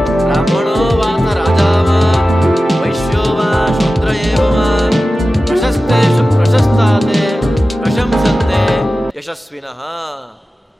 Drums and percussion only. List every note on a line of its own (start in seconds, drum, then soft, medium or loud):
0.07 high conga medium
0.07 cabasa soft
0.19 cabasa medium
0.34 closed hi-hat soft
0.34 low conga medium
0.34 cabasa soft
0.47 snare medium
0.47 closed hi-hat medium
0.47 cabasa soft
0.75 high conga medium
0.75 low conga medium
0.75 cabasa medium
0.90 kick loud
0.90 closed hi-hat soft
0.90 cabasa soft
1.03 closed hi-hat medium
1.03 cabasa soft
1.18 low conga medium
1.18 cabasa soft
1.31 kick medium
1.31 cabasa medium
1.45 closed hi-hat soft
1.45 high conga medium
1.45 low conga medium
1.45 cabasa soft
1.58 snare medium
1.58 closed hi-hat medium
1.58 low conga medium
1.58 cabasa soft
1.73 closed hi-hat soft
1.86 cabasa medium
2.01 closed hi-hat soft
2.01 low conga medium
2.01 cabasa soft
2.14 kick loud
2.14 closed hi-hat medium
2.14 cabasa soft
2.29 high conga medium
2.29 cabasa soft
2.42 low conga medium
2.42 cabasa medium
2.57 closed hi-hat soft
2.57 cabasa soft
2.70 snare medium
2.70 closed hi-hat medium
2.70 cabasa soft
2.85 low conga medium
2.98 high conga medium
2.98 cabasa medium
3.12 kick loud
3.12 closed hi-hat soft
3.12 cabasa soft
3.25 closed hi-hat medium
3.25 low conga medium
3.25 cabasa soft
3.40 snare soft
3.40 cabasa soft
3.53 kick medium
3.53 cabasa medium
3.67 closed hi-hat soft
3.67 high conga medium
3.67 low conga medium
3.67 cabasa soft
3.80 snare loud
3.80 closed hi-hat medium
3.80 cabasa soft
3.96 kick loud
3.96 closed hi-hat soft
4.08 low conga medium
4.08 cabasa medium
4.22 closed hi-hat soft
4.22 low conga medium
4.22 cabasa soft
4.36 kick loud
4.36 closed hi-hat medium
4.36 cabasa soft
4.51 high conga medium
4.51 low conga medium
4.51 cabasa soft
4.64 cabasa medium
4.79 closed hi-hat soft
4.79 cabasa soft
4.92 snare medium
4.92 closed hi-hat medium
4.92 low conga medium
4.92 cabasa soft
5.19 high conga medium
5.19 cabasa medium
5.34 kick loud
5.34 closed hi-hat soft
5.34 low conga medium
5.34 cabasa soft
5.47 closed hi-hat medium
5.47 cabasa soft
5.62 cabasa soft
5.75 kick medium
5.75 low conga medium
5.75 cabasa medium
5.89 closed hi-hat soft
5.89 high conga medium
5.89 low conga medium
5.89 cabasa soft
6.03 snare loud
6.03 closed hi-hat medium
6.03 cabasa soft
6.17 closed hi-hat soft
6.17 low conga medium
6.31 cabasa medium
6.45 closed hi-hat soft
6.45 low conga medium
6.45 cabasa soft
6.58 kick loud
6.58 closed hi-hat medium
6.58 low conga medium
6.58 cabasa soft
6.72 high conga medium
6.72 cabasa soft
6.86 cabasa medium
7.01 closed hi-hat soft
7.01 low conga medium
7.01 cabasa soft
7.14 snare loud
7.14 closed hi-hat medium
7.14 cabasa soft
7.29 closed hi-hat soft
7.29 cabasa soft
7.42 high conga medium
7.42 low conga medium
7.42 cabasa medium
7.57 kick loud
7.57 closed hi-hat soft
7.57 cabasa soft
7.70 closed hi-hat medium
7.70 cabasa soft
7.85 snare soft
7.85 closed hi-hat soft
7.85 low conga medium
7.85 cabasa soft
7.98 kick medium
7.98 cross-stick medium
7.98 cabasa medium
8.12 cross-stick medium
8.12 closed hi-hat soft
8.12 high conga medium
8.12 low conga medium
8.12 cabasa soft
8.26 cross-stick medium
8.26 snare loud
8.26 closed hi-hat medium
8.26 low conga medium
8.26 cabasa soft
8.40 kick medium
8.40 cross-stick medium
8.40 closed hi-hat soft
8.40 cabasa soft
8.53 kick medium
8.53 cabasa medium
8.68 cross-stick medium
8.68 closed hi-hat soft
8.68 low conga medium
8.68 cabasa soft
8.81 low conga medium
8.81 cabasa soft
8.96 cabasa soft